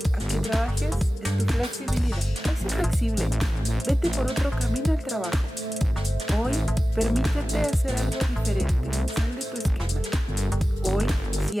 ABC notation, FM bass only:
X:1
M:4/4
L:1/16
Q:"Swing 16ths" 1/4=125
K:Aphr
V:1 name="FM bass" clef=bass
z4 z G,,,2 F,,, z2 G,,3 z2 G,,, | z G,,,2 z4 A,,,3 z6 | z4 z A,,,2 z8 z | z G,,,2 z4 A,,,3 z6 |
z4 z A,,,2 z8 z | z F,,,2 z4 G,,,3 z6 |]